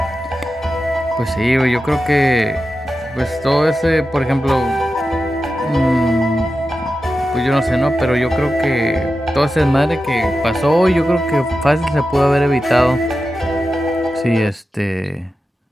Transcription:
Already playing: B4 E5 G5
0.00 D5 B5, bombo low
0.30 B4 D5 G5 B5, bombo rim, bombo low
0.46 B4 D5 E5 B5
0.62 E4 B4 E5 G5 B5, bombo low
0.94 E4 E5 G5 B5
1.11 E4 E5 B5
1.27 E4 E5 G5 B5, bombo low
1.59 E4 E5 G5 B5, bombo rim, bombo low
1.75 E4 E5 B5
1.90 A4 D5 F#5, bombo low
2.23 A4 D5 F#5
2.39 D5 E5 F#5
2.55 A4 D5 F#5, bombo low
2.87 A4 D5 F#5, bombo rim, bombo low
3.04 D5 F#5
3.19 E4 G4 B4 E5 G5, bombo low
3.51 E4 B4 E5 G5, bombo rim
3.66 E4 B4 G5
3.82 E4 B4 E5 G5, bombo low
4.14 E4 B4 E5 G5, bombo rim, bombo low
4.30 E4 B4 G5
4.47 G4 B4 D5 G5 A5 B5, bombo low
4.52 G5
4.79 B4 D5 G5 B5
4.95 E4 B4 D5 F#5 B5
5.00 E5
5.10 B4 D5 G5 B5, bombo low
5.42 D4 B4 D5 G5 B5, bombo rim, bombo low
5.58 E4 B4 D5 E5 B5
5.74 E4 B4 E5 G5 B5, bombo low
6.06 E4 E5 G5 B5
6.21 E4 E5 B5
6.38 E4 E5 G5 B5, bombo low
6.69 E4 E5 G5 B5, bombo rim, bombo low
6.86 E4 E5 B5
7.02 F#4 A4 D5 F#5, bombo low
7.35 A4 D5 F#5
7.51 E4 D5 E5 F#5
7.67 A4 D5 F#5, bombo low
7.99 D4 A4 D5 F#5, bombo rim, bombo low
8.14 E4 D5 E5 F#5
8.30 E4 G4 C5 E5 G5, bombo low
8.62 E4 C5 E5 G5, bombo rim
8.79 E4 C5 G5
8.94 E4 C5 E5 G5, bombo low
9.27 E4 C5 E5 G5, bombo rim, bombo low
9.43 E4 C5 G5
9.59 G4 B4 D5 G5 B5, bombo low
9.90 B4 D5 G5 B5
10.06 E4 B4 D5 E5 B5
10.22 B4 D5 G5 B5, bombo low
10.53 D4 B4 D5 G5 B5, bombo rim, bombo low
10.70 E4 B4 D5 E5 B5
10.86 E4 B4 E5 G5 B5, bombo low
11.17 E4 E5 G5 B5
11.33 E4 E5 B5
11.49 E4 E5 G5 B5, bombo low
11.81 E4 E5 G5 B5, bombo low
11.98 E4 E5 B5
12.13 F#4 A4 D5 F#5, bombo low
12.46 A4 D5 F#5
12.61 E4 D5 E5 F#5
12.78 A4 D5 F#5, bombo low
13.08 D4 A4 D5 F#5, bombo rim, bombo low
13.25 D5 F#5
13.33 G4 G5
13.40 E4 G4 B4 E5 G5, bombo low
13.72 E4 B4 E5 G5, bombo rim
13.87 E4 B4 G5
14.03 E4 B4 E5 G5
14.35 E4 B4 E5 G5

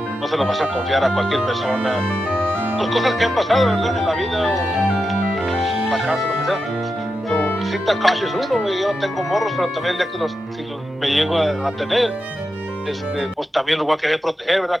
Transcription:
Already playing: A#3 D4 F4
0.06 A2 C5
0.22 D5
0.37 G2 G4 D#5
0.69 F2 F5
0.84 G5
1.00 G2 F4 F5
1.31 A#2 D#5
1.48 D5
1.59 C4 D#4 F4 F5
1.63 A2 A4
1.92 G2 C5
2.09 D5
2.25 F2 G4 D#5
2.55 A2 F5
2.72 D#5
2.84 A#2 A#3 D4 F4 D5
2.89 A#2
3.18 F2 C5
3.35 D5
3.46 G2 A#3 D4 E4 E5
3.51 G2
3.66 F5
3.81 F2
3.98 G5
4.13 E2 G4 A#5
4.44 F2 A5
4.73 G2 A3 C#4 E4 G5
4.77 G2
4.90 F5
5.07 G3
5.22 E5
5.34 A3 D4 F4 F5
5.39 F2 A4
5.53 G5
5.71 A2
5.85 A5
6.00 C3 F5
6.15 E5
6.33 D3
6.49 D5
6.63 A#2 D4 F5
6.96 A2
7.23 A#3 E4
7.27 G2 E4 A4
7.58 G3 A#4
7.74 C5
7.86 A3 D4 F4 D5
7.90 A2
8.21 D3 E5
8.39 F5
8.50 A2 A3 C#4 E4 G4 E5
8.55 A2
8.68 D5
8.85 C#3
9.02 C#5
9.13 A3 D4 F4 C#5
9.18 D3 F4
9.50 C3
9.80 A#2 D5
10.15 A2
10.47 A#2
10.78 C3
11.05 A#3 D4 G4 A#4
11.10 G2 G4
11.42 A4
11.59 A#4
11.73 A2 G4 C5
12.04 D5
12.22 D#5
12.35 G2 A#4 D5
12.54 A#4
12.68 C5
12.85 A#4
12.96 F#2 C4 D4 A4 D5
13.01 F#2
13.17 A#4

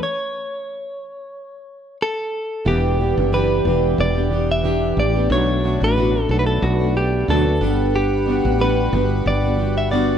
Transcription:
0.03 C#5
2.02 A4
2.65 E1 E3 B3 D4 G4
2.98 E3 B3 D4 G4
3.17 F#1 B3 D4 G4
3.32 E3 B3 D4 G4 B4
3.65 E1 E3 B3 D4 G4
3.98 E1 D5
4.15 B3 D4 G4
4.31 E3 B3 D4 G4
4.51 E5
4.63 E3 B3 D4 G4
4.97 A1 D5
5.14 B3 D4 G4
5.29 B1 B2 F#3 A3 B3 D4 F#4 C#5
5.63 F#3 A3 D4 F#4
5.81 A1 A3 D4 F#4 B4
5.96 B2 F#3 A3 D4 F#4
6.13 A3 D4 F#4
6.28 B1 F#3 A3 D4 F#4 A4
6.39 B4
6.46 A4
6.62 B1 F#4
6.79 A3 D4 F#4
6.95 A3 D4 G4
7.28 D2 B2 F#3 A3 D4 F#4 A4
7.46 A3 D4 F#4
7.61 G1 G3 B3 D4 B4 F#5
7.96 G4
8.26 G3 B3 D4 F#4
8.44 A1 B3 D4 F#4
8.59 G3 B3 D4 F#4 B4
8.92 G1 G3 B3 D4 F#4
9.26 G1 D5
9.43 B3 D4 F#4
9.57 G3 B3 D4 F#4
9.78 E5
9.91 G3 B3 D4 F#4 D5

